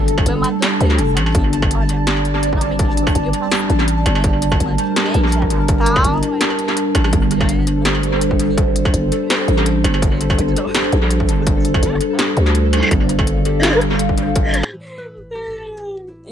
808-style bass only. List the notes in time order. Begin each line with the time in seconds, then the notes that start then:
Already playing: G1
0.26 G1
0.81 D2
0.99 F1
1.17 A1
1.35 G1
3.15 G1
3.70 A1
4.06 G1
4.60 G1
5.14 A#1
5.50 G1
6.04 G1
6.95 A1
7.13 G1
8.94 G1
9.48 A1
9.84 G1
10.38 G1
10.93 A#1
11.29 G1
11.83 G1
12.37 D2
12.91 G1